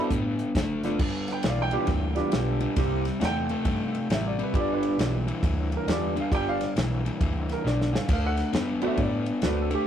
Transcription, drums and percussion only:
0.10 kick, closed hi-hat
0.39 closed hi-hat
0.55 kick, snare, closed hi-hat
0.83 snare, closed hi-hat
0.99 kick, crash
1.28 snare, ride
1.43 snare, ride
1.71 ride
1.87 kick, snare, ride
2.16 snare, ride
2.32 snare, ride
2.60 ride
2.76 kick, snare, ride
3.05 snare, ride
3.21 snare, ride
3.49 ride
3.65 kick, ride
3.95 ride
4.10 snare, ride
4.39 ride
4.54 kick, ride
4.83 ride
4.99 snare, ride
5.28 ride
5.43 kick, ride
5.72 ride
5.88 snare, ride
6.17 ride
6.32 kick, snare, ride
6.61 snare, ride
6.76 snare, ride
7.06 ride
7.21 kick, ride
7.49 snare, ride
7.67 snare
7.81 snare
7.95 snare
8.09 kick, snare, ride, crash
8.37 snare, ride
8.53 snare, ride
8.82 ride
8.97 kick, ride
9.26 ride
9.42 snare, ride
9.71 ride

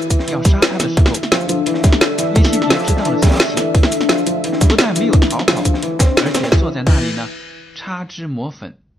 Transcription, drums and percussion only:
0.02 cabasa
0.10 kick, closed hi-hat, cabasa
0.19 snare
0.28 closed hi-hat
0.45 kick, closed hi-hat, cabasa
0.62 snare, closed hi-hat, cabasa
0.71 snare
0.80 snare, closed hi-hat, cabasa
0.97 kick, closed hi-hat
1.06 snare
1.14 closed hi-hat, cabasa
1.23 snare, closed hi-hat
1.32 snare, closed hi-hat
1.41 cabasa
1.49 closed hi-hat, cabasa
1.66 closed hi-hat
1.74 snare
1.84 kick, snare, closed hi-hat, cabasa
1.93 snare
2.01 snare, closed hi-hat, cabasa
2.18 snare, closed hi-hat, cabasa
2.35 kick, closed hi-hat
2.45 snare, closed hi-hat
2.53 closed hi-hat, cabasa
2.62 snare
2.70 snare, closed hi-hat, open hi-hat
2.79 snare, cabasa
2.88 kick, closed hi-hat, cabasa
2.97 snare
3.05 closed hi-hat
3.22 kick, snare, closed hi-hat, cabasa
3.27 snare, closed hi-hat
3.31 snare, closed hi-hat
3.36 snare, closed hi-hat
3.39 snare, closed hi-hat, cabasa
3.49 snare
3.57 snare, closed hi-hat, cabasa
3.75 kick, closed hi-hat
3.83 snare
3.92 closed hi-hat, cabasa
4.01 snare, closed hi-hat
4.09 snare, closed hi-hat
4.18 cabasa
4.27 closed hi-hat, cabasa
4.44 closed hi-hat
4.52 snare
4.61 kick, snare, closed hi-hat, cabasa
4.70 snare
4.79 snare, closed hi-hat, cabasa
4.96 snare, closed hi-hat, cabasa
5.13 kick, closed hi-hat
5.22 snare, closed hi-hat
5.31 closed hi-hat, cabasa
5.39 snare
5.48 snare, closed hi-hat, open hi-hat
5.57 snare, cabasa
5.65 kick, closed hi-hat, cabasa
5.74 snare
5.83 closed hi-hat
5.99 kick, snare, closed hi-hat, cabasa
6.17 snare, closed hi-hat, cabasa
6.26 snare, closed hi-hat, cabasa
6.34 snare, closed hi-hat, cabasa
6.44 snare, closed hi-hat
6.52 kick, snare
6.87 kick, crash

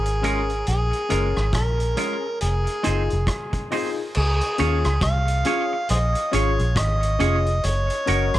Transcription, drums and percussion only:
0.06 closed hi-hat
0.24 closed hi-hat
0.50 closed hi-hat
0.67 closed hi-hat
0.93 closed hi-hat
1.10 closed hi-hat
1.37 cross-stick
1.53 kick, cross-stick, closed hi-hat
1.80 closed hi-hat
1.97 closed hi-hat
2.41 closed hi-hat
2.67 closed hi-hat
2.84 closed hi-hat
3.10 closed hi-hat
3.27 kick, cross-stick, closed hi-hat
3.53 kick, closed hi-hat
3.71 open hi-hat
4.15 crash
4.41 closed hi-hat
4.58 closed hi-hat
4.84 cross-stick, closed hi-hat
5.01 kick, cross-stick, closed hi-hat
5.28 closed hi-hat
5.45 closed hi-hat
5.89 closed hi-hat
6.15 closed hi-hat
6.33 closed hi-hat
6.59 closed hi-hat
6.76 kick, cross-stick, closed hi-hat
7.03 closed hi-hat
7.20 closed hi-hat
7.46 closed hi-hat
7.64 closed hi-hat
7.90 closed hi-hat
8.07 closed hi-hat
8.34 cross-stick, closed hi-hat

